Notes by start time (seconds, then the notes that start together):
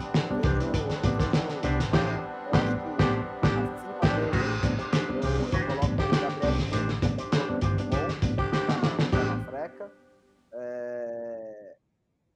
Already playing: G3 B3 C4 D4
0.00 muted clean electric guitar stroke, closed hi-hat
0.14 snare
0.29 G3 B3 C4 D4, muted clean electric guitar stroke, muted fingered electric bass stroke
0.43 C2 A2 E3 D4 G4 C5, kick, closed hi-hat
0.59 G3 B3 C4 D4, muted clean electric guitar stroke, closed hi-hat
0.73 A2 E3, muted clean electric guitar stroke, kick, closed hi-hat
0.89 muted clean electric guitar stroke, muted fingered electric bass stroke, snare, closed hi-hat
1.03 A1 G3 B3 C4 D4 G4 C5, kick, closed hi-hat
1.19 D4 G4 C5, kick, snare, closed hi-hat
1.33 muted clean electric guitar stroke, snare
1.49 muted clean electric guitar stroke, snare, closed hi-hat
1.63 C2 G3 B3 C4 D4 G4 C5, closed hi-hat
1.79 G#1, muted clean electric guitar stroke, snare, closed hi-hat
1.93 A1 A2 E3 D4 G4 C5, kick, snare, crash
2.52 A1 G3 B3 C4 D4 G4 C5, kick, snare
2.98 A1 G3 B3 C4 D4 G4 C5, kick, snare
3.42 A1 G3 B3 C4 D4 G4 C5, kick, snare
4.02 A1 C4 D4 G4 C5, kick, snare, crash
4.32 A1 A2 E3 D4 G4 C5, kick, crash
4.49 C4 D4
4.63 A1 G3 B3 C4 D4, muted clean electric guitar stroke, kick, closed hi-hat
4.78 D4 G4 C5, closed hi-hat
4.92 D4 G4 C5, snare, closed hi-hat
5.09 G3 B3 C4 D4, muted clean electric guitar stroke, muted fingered electric bass stroke
5.22 C2 A2 E3 D4 G4 C5, open hi-hat
5.38 G3 B3 C4 D4, muted clean electric guitar stroke
5.52 A2 E3 D4 G4 C5, kick, closed hi-hat
5.68 muted fingered electric bass stroke, snare
5.82 A1 G3 B3 C4 D4, muted clean electric guitar stroke, kick, closed hi-hat
5.98 D4 G4 C5, kick, snare
6.12 D4 G4 C5, snare, closed hi-hat
6.28 muted clean electric guitar stroke, snare
6.42 C2 G3 B3 C4 D4 G4 C5, open hi-hat
6.58 G#1, muted clean electric guitar stroke, snare
6.72 A1 A2 E3 D4 G4 C5, closed hi-hat
6.88 C4 D4, snare
7.02 A1 G3 B3 C4 D4, muted clean electric guitar stroke, kick, closed hi-hat
7.18 D4 G4 C5, closed hi-hat
7.32 D4 G4 C5, snare, closed hi-hat
7.48 G3 B3 C4 D4, muted clean electric guitar stroke, muted fingered electric bass stroke
7.61 G1 A2 E3 D4 G4 C5, kick, closed hi-hat
7.78 G3 B3 C4 D4, muted clean electric guitar stroke, closed hi-hat
7.92 A2 E3 D4 G4 C5, kick, closed hi-hat
8.08 muted fingered electric bass stroke, snare
8.22 A1 G3 B3 C4 D4, muted clean electric guitar stroke, kick, closed hi-hat
8.38 C4 D4 G4 C5, kick
8.52 D4 G4 C5, snare
8.68 G3 B3 C4 D4, muted clean electric guitar stroke, snare
8.82 A2 E3 D4 G4 C5, snare
8.99 G3 B3 C4 D4, snare
9.13 A1 G3 B3 C4 D4 G4 C5, kick, crash